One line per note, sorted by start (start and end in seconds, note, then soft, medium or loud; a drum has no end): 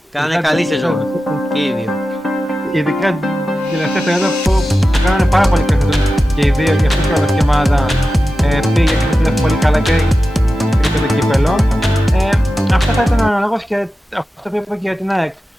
0.52 0.82 G3 medium
0.52 0.82 C4 medium
0.52 0.83 D4 medium
0.52 0.83 C5 medium
0.89 1.19 G3 medium
0.89 1.19 C4 medium
0.89 1.19 D4 medium
0.89 1.20 C5 medium
1.26 1.46 G3 medium
1.26 1.46 C4 medium
1.26 1.46 D4 medium
1.26 1.46 C5 medium
1.50 1.81 G3 medium
1.50 1.81 C4 medium
1.50 1.81 D4 medium
1.50 1.81 C5 medium
1.87 2.18 G3 medium
1.87 2.18 C4 medium
1.87 2.18 D4 medium
1.87 2.18 C5 medium
2.24 2.45 G3 medium
2.24 2.45 C4 medium
2.24 2.45 D4 medium
2.24 2.45 C5 medium
2.49 2.79 G3 medium
2.49 2.79 C4 medium
2.49 2.79 D4 medium
2.49 2.79 C5 medium
2.86 3.16 G3 medium
2.86 3.16 C4 medium
2.86 3.16 D4 medium
2.86 3.16 F4 medium
3.23 3.43 G3 medium
3.23 3.43 C4 medium
3.23 3.43 D4 medium
3.23 3.43 C5 medium
3.47 3.77 G3 medium
3.47 3.78 C4 medium
3.47 3.78 D4 medium
3.47 3.78 C5 medium
3.47 reverse cymbal medium
3.84 4.14 G3 medium
3.84 4.14 C4 medium
3.84 4.15 D4 medium
3.84 4.15 C5 medium
4.21 4.41 G3 medium
4.21 4.41 C4 medium
4.21 4.41 D4 medium
4.21 4.41 C5 medium
4.46 4.62 G1 loud
4.46 4.76 G3 medium
4.46 4.76 C4 medium
4.46 12.29 C4 medium
4.46 8.35 D4 medium
4.46 4.76 D4 medium
4.46 8.35 G4 medium
4.46 4.76 C5 medium
4.46 10.32 G5 medium
4.46 kick loud
4.46 closed hi-hat medium
4.46 crash loud
4.46 impact medium
4.58 closed hi-hat soft
4.70 4.86 G2 loud
4.70 closed hi-hat medium
4.82 5.13 G3 medium
4.82 5.13 C4 medium
4.82 5.13 D4 medium
4.82 5.13 E4 medium
4.82 kick medium
4.82 closed hi-hat soft
4.95 5.11 G1 medium
4.95 clap loud
4.95 closed hi-hat medium
5.07 closed hi-hat medium
5.19 5.27 G2 loud
5.19 5.50 G3 medium
5.19 5.50 C4 medium
5.19 5.50 D4 medium
5.19 5.50 C5 loud
5.19 kick loud
5.19 closed hi-hat medium
5.32 5.40 G2 loud
5.32 closed hi-hat medium
5.44 5.60 G1 loud
5.44 closed hi-hat loud
5.56 5.66 G3 medium
5.56 5.66 C4 medium
5.56 5.66 D4 medium
5.56 5.67 C5 loud
5.56 closed hi-hat medium
5.68 5.77 G2 loud
5.68 6.29 G3 medium
5.68 6.29 C4 medium
5.68 6.29 D4 medium
5.68 6.29 B4 loud
5.68 kick loud
5.68 closed hi-hat medium
5.81 5.89 G2 loud
5.81 closed hi-hat soft
5.93 6.09 G1 loud
5.93 clap loud
5.93 closed hi-hat medium
6.06 closed hi-hat medium
6.18 6.34 F1 loud
6.18 kick medium
6.18 closed hi-hat medium
6.30 closed hi-hat soft
6.42 6.59 G1 loud
6.42 6.72 G3 medium
6.42 6.73 C4 medium
6.42 6.73 D4 medium
6.42 6.73 C5 medium
6.42 kick loud
6.42 closed hi-hat medium
6.55 closed hi-hat soft
6.67 6.83 G2 loud
6.67 closed hi-hat medium
6.79 7.10 G3 medium
6.79 7.10 C4 medium
6.79 7.10 D4 medium
6.79 7.10 C5 loud
6.79 kick medium
6.79 closed hi-hat soft
6.92 7.08 G1 loud
6.92 clap loud
6.92 closed hi-hat medium
7.04 closed hi-hat medium
7.16 7.24 G2 loud
7.16 7.46 G3 medium
7.16 7.46 C4 medium
7.16 7.46 D4 medium
7.16 7.47 C5 loud
7.16 closed hi-hat medium
7.29 7.37 G2 loud
7.29 closed hi-hat medium
7.41 7.57 G1 loud
7.41 kick loud
7.41 closed hi-hat loud
7.53 7.63 G3 medium
7.53 7.63 C4 medium
7.53 7.63 D4 medium
7.53 7.63 C5 medium
7.53 closed hi-hat medium
7.65 7.74 G2 medium
7.65 8.26 G3 medium
7.65 8.26 C4 medium
7.65 8.26 D4 medium
7.65 8.26 C5 loud
7.65 kick loud
7.65 closed hi-hat medium
7.78 7.86 G2 loud
7.78 closed hi-hat soft
7.90 8.06 F1 loud
7.90 clap loud
7.90 closed hi-hat medium
8.03 closed hi-hat medium
8.15 8.31 G1 loud
8.15 kick medium
8.15 closed hi-hat medium
8.27 closed hi-hat soft
8.39 8.55 A1 loud
8.39 8.69 G3 medium
8.39 8.69 C4 medium
8.39 12.29 E4 medium
8.39 8.69 E4 medium
8.39 12.29 A4 medium
8.39 8.70 A4 medium
8.39 kick loud
8.39 closed hi-hat medium
8.51 closed hi-hat soft
8.63 8.80 A2 loud
8.63 closed hi-hat medium
8.76 9.06 G3 medium
8.76 9.06 C4 medium
8.76 9.06 E4 medium
8.76 9.06 C5 loud
8.76 kick medium
8.76 closed hi-hat soft
8.88 9.04 A1 loud
8.88 clap loud
8.88 closed hi-hat medium
9.00 closed hi-hat medium
9.13 9.21 A2 loud
9.13 9.43 G3 medium
9.13 9.43 C4 medium
9.13 9.43 E4 medium
9.13 9.43 B4 loud
9.13 kick loud
9.13 closed hi-hat medium
9.25 9.39 A2 loud
9.25 closed hi-hat medium
9.37 9.54 A1 loud
9.37 closed hi-hat loud
9.50 9.60 G3 medium
9.50 9.60 C4 medium
9.50 9.60 E4 medium
9.50 9.60 A4 medium
9.50 closed hi-hat medium
9.62 9.70 A2 medium
9.62 10.22 G3 medium
9.62 10.22 C4 medium
9.62 10.23 E4 medium
9.62 10.23 A4 loud
9.62 kick loud
9.62 closed hi-hat medium
9.74 9.82 A2 loud
9.74 closed hi-hat soft
9.87 10.13 F1 medium
9.87 clap loud
9.87 closed hi-hat medium
9.99 closed hi-hat medium
10.11 10.27 G1 medium
10.11 kick medium
10.11 closed hi-hat medium
10.23 closed hi-hat soft
10.36 10.52 A1 loud
10.36 10.66 G3 medium
10.36 10.66 C4 medium
10.36 10.66 E4 medium
10.36 10.66 A4 medium
10.36 12.31 A5 medium
10.36 kick loud
10.36 closed hi-hat medium
10.48 closed hi-hat soft
10.60 10.76 A2 loud
10.60 closed hi-hat medium
10.73 11.03 G3 medium
10.73 11.03 C4 medium
10.73 11.03 E4 medium
10.73 11.03 A4 medium
10.73 kick medium
10.73 closed hi-hat soft
10.85 11.01 A1 loud
10.85 clap loud
10.85 closed hi-hat medium
10.97 closed hi-hat medium
11.09 11.18 A2 loud
11.09 11.40 G3 medium
11.09 11.40 C4 medium
11.09 11.40 E4 medium
11.09 11.40 A4 loud
11.09 closed hi-hat medium
11.22 11.30 A2 loud
11.22 closed hi-hat medium
11.34 11.50 A1 medium
11.34 kick loud
11.34 closed hi-hat loud
11.46 11.56 G3 medium
11.46 11.57 C4 medium
11.46 11.57 E4 medium
11.46 11.57 G4 medium
11.46 closed hi-hat medium
11.59 11.67 A2 loud
11.59 12.19 G3 medium
11.59 12.19 C4 medium
11.59 12.19 E4 medium
11.59 12.19 A4 loud
11.59 kick loud
11.59 closed hi-hat medium
11.71 11.79 A2 loud
11.71 closed hi-hat soft
11.83 12.09 G1 medium
11.83 12.06 E5 medium
11.83 clap loud
11.83 closed hi-hat medium
11.96 closed hi-hat medium
12.08 12.24 F1 loud
12.08 12.31 A5 medium
12.08 kick medium
12.08 closed hi-hat medium
12.20 closed hi-hat soft
12.32 12.49 G1 loud
12.32 12.63 G3 medium
12.32 13.31 C4 medium
12.32 12.63 C4 medium
12.32 13.31 D4 medium
12.32 12.63 D4 medium
12.32 13.31 G4 medium
12.32 12.63 C5 medium
12.32 13.31 G5 medium
12.32 kick loud
12.32 closed hi-hat medium
12.45 closed hi-hat soft
12.57 12.73 G2 loud
12.57 closed hi-hat medium
12.69 13.00 G3 medium
12.69 13.00 C4 medium
12.69 13.00 D4 medium
12.69 13.00 C5 medium
12.69 kick medium
12.69 closed hi-hat soft
12.82 12.98 G1 loud
12.82 clap loud
12.82 closed hi-hat medium
12.94 closed hi-hat medium
13.06 13.14 G2 medium
13.06 13.31 G3 medium
13.06 13.31 C4 medium
13.06 13.31 D4 medium
13.06 13.31 G4 medium
13.06 kick loud
13.06 closed hi-hat medium
13.19 13.27 G2 medium
13.19 closed hi-hat medium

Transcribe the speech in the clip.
Κάνανε καλή σεζόν και οι δύο. Ειδικά την τελευταία περίοδο που, που κάνανε πάρα πολύ καλή σεζόν και οι δύο, γι' αυτό και όλη η ομάδα ε, πήγε και θα πλέον πολύ καλά και πήρε και το κύπελο. Ε, αυτό θα ήταν αναλόγως και αυτό που είπα και για την ΑΕΚ.